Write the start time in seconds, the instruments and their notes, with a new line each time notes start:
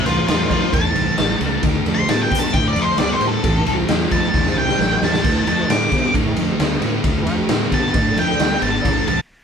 0.05 fingered electric bass C2, distorted electric guitar A2 E3, lead electric guitar C5 A5, ride
0.28 fingered electric bass E2, distorted electric guitar A2 F#3, lead electric guitar C5 A5, snare, ride
0.50 fingered electric bass F2, distorted electric guitar A2 F#3, lead electric guitar C5 A5, kick, ride
0.72 fingered electric bass E2, distorted electric guitar A2 E3, lead electric guitar A5, kick, ride
0.95 fingered electric bass C2, distorted electric guitar A2 E3, ride
1.18 fingered electric bass A1, distorted electric guitar A2 F#3, snare, ride
1.41 fingered electric bass C#2, distorted electric guitar A2 F#3, ride
1.63 fingered electric bass D2, distorted electric guitar D3 A3, kick, ride
1.86 fingered electric bass F2, distorted electric guitar D3 A3, ride
1.95 lead electric guitar C6
2.08 fingered electric bass A2, distorted electric guitar D3 B3, lead electric guitar A5, snare, ride
2.23 lead electric guitar G5
2.31 fingered electric bass B2, distorted electric guitar D3 B3, kick, ride
2.39 lead electric guitar A5
2.53 fingered electric bass A2, distorted electric guitar D3 A3, lead electric guitar G5, kick, ride
2.68 lead electric guitar D5
2.76 fingered electric bass F2, distorted electric guitar D3 A3, ride
2.82 lead electric guitar C5
2.98 fingered electric bass D2, distorted electric guitar D3 B3, lead electric guitar D5, snare, ride
3.13 lead electric guitar C5
3.21 fingered electric bass A2, distorted electric guitar D3 B3, ride
3.28 lead electric guitar A4
3.44 fingered electric bass A1, distorted electric guitar A2 E3, kick, ride
3.66 fingered electric bass C2, distorted electric guitar A2 E3, ride
3.88 fingered electric bass E2, distorted electric guitar A2 F#3, snare, ride
4.11 fingered electric bass F2, distorted electric guitar A2 F#3, lead electric guitar A5, kick, ride
4.34 fingered electric bass E2, distorted electric guitar A2 E3, kick, snare
4.46 snare
4.56 fingered electric bass C2, distorted electric guitar A2 E3, lead electric guitar G5
4.68 snare
4.79 fingered electric bass A1, distorted electric guitar A2 F#3, snare
5.02 fingered electric bass E2, distorted electric guitar A2 F#3, lead electric guitar A5, snare
5.13 snare
5.24 fingered electric bass D2, distorted electric guitar D3 A3, kick, ride, crash
5.46 fingered electric bass F2, distorted electric guitar D3 A3, lead electric guitar A5, ride
5.69 fingered electric bass A2, distorted electric guitar D3 B3, lead electric guitar D6, snare, ride
5.92 fingered electric bass B2, distorted electric guitar D3 B3, kick, ride
6.14 fingered electric bass A2, distorted electric guitar D3 A3, kick, ride
6.36 fingered electric bass F2, distorted electric guitar D3 A3, ride
6.59 fingered electric bass D2, distorted electric guitar D3 B3, snare, ride
6.81 fingered electric bass A2, distorted electric guitar D3 B3, ride
7.04 fingered electric bass D2, distorted electric guitar D3 A3, kick, ride
7.25 fingered electric bass F2, distorted electric guitar D3 A3, ride
7.49 fingered electric bass A2, distorted electric guitar D3 B3, snare, ride
7.72 fingered electric bass B2, distorted electric guitar D3 B3, lead electric guitar A5, kick, ride
7.94 fingered electric bass A2, distorted electric guitar D3 A3, kick, ride
8.16 fingered electric bass F2, distorted electric guitar D3 A3, lead electric guitar G5, ride
8.40 fingered electric bass D2, distorted electric guitar D3 B3, snare, ride
8.62 fingered electric bass G#1, distorted electric guitar D3 B3, lead electric guitar A5, ride
8.85 fingered electric bass A1, distorted electric guitar A2 E3, kick, ride
9.07 fingered electric bass C2, distorted electric guitar A2 E3, lead electric guitar A5, ride